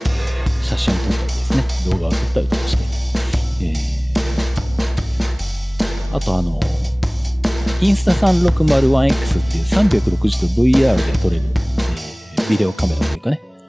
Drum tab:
CC |x---------------|----------------|----------------|----------------|
HH |oxoxo-o-o-o-o-o-|o-o-o-o-o-o-o-o-|oxoxo-o-o-o-o-o-|o-o-o-o-o-o-o-o-|
SD |----oo-o--o-o--o|----oo-o-o--o---|----oo-o--o-o--o|----oo---o--o--o|
BD |o-o------o---o--|o-----o-o-------|o-o------o---o--|o-----o-o-------|